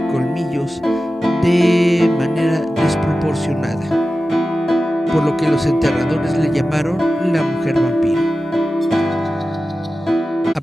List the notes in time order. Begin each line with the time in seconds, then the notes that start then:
Already playing: F3 A3 C4 E4
0.83 A3 C4 E4
1.22 F3 A3 C4 E4
1.61 A3 C4 E4
1.99 F3 A3 C4 E4
2.37 A3 C4 E4
2.76 G2 D3 E3 G3 B3 E4
3.91 E3 G3 B3 E4
4.30 E3 G3 B3 E4
4.68 E3 G3 B3 E4
5.07 E3 G3 B3 E4
5.45 E3 G3 B3 E4
5.83 E2 B2 E3 G3 D4 E4
6.99 E3 G3 D4 E4
7.37 E3 G3 D4 E4
7.76 E3 G3 D4 E4
8.14 E3 G3 D4 E4
8.52 E3 G3 D4 E4
8.91 G2 D3 E3 G3 B3 E4
10.06 E3 G3 B3 E4
10.44 E3 G3 B3 E4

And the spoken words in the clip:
colmillos de manera desproporcionada, por lo que los enterradores le llamaron la mujer vampiro. A